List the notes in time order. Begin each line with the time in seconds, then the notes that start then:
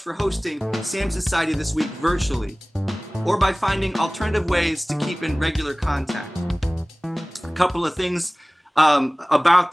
0.20 A1, kick, closed hi-hat
0.34 closed hi-hat
0.47 closed hi-hat
0.61 A2, closed hi-hat
0.73 snare, clap
0.88 closed hi-hat
1.00 A1, closed hi-hat
1.14 closed hi-hat
1.27 kick, closed hi-hat
1.41 closed hi-hat
1.54 A1, kick, closed hi-hat
1.67 closed hi-hat
1.80 snare, clap
1.95 closed hi-hat
2.07 G1, closed hi-hat
2.21 kick, closed hi-hat
2.34 kick, closed hi-hat
2.49 closed hi-hat
2.61 closed hi-hat
2.75 G2, closed hi-hat
2.88 snare, clap
3.02 closed hi-hat
3.15 A2, closed hi-hat
3.29 closed hi-hat
3.41 kick, closed hi-hat
3.55 closed hi-hat
3.68 A1, kick, closed hi-hat
3.82 closed hi-hat
3.95 snare, clap
4.09 closed hi-hat
4.21 D#2, closed hi-hat
4.36 closed hi-hat
4.48 D2, kick, closed hi-hat
4.63 closed hi-hat
4.75 closed hi-hat
4.89 D3, closed hi-hat
5.02 snare, clap
5.16 closed hi-hat
5.29 D2, closed hi-hat
5.43 closed hi-hat
5.55 kick, closed hi-hat
5.69 closed hi-hat
5.82 D2, kick, closed hi-hat
5.96 closed hi-hat
6.09 snare, clap
6.23 closed hi-hat
6.35 F2, closed hi-hat
6.50 kick, closed hi-hat
6.63 E2, kick, closed hi-hat
6.77 closed hi-hat
6.90 closed hi-hat
7.04 E3, closed hi-hat
7.17 snare, clap
7.31 closed hi-hat
7.43 E2, closed hi-hat
7.58 closed hi-hat
7.70 kick, closed hi-hat
7.84 closed hi-hat
7.97 E2, kick, closed hi-hat
8.11 closed hi-hat
8.24 snare, clap
8.38 closed hi-hat
8.50 F2, closed hi-hat
8.65 closed hi-hat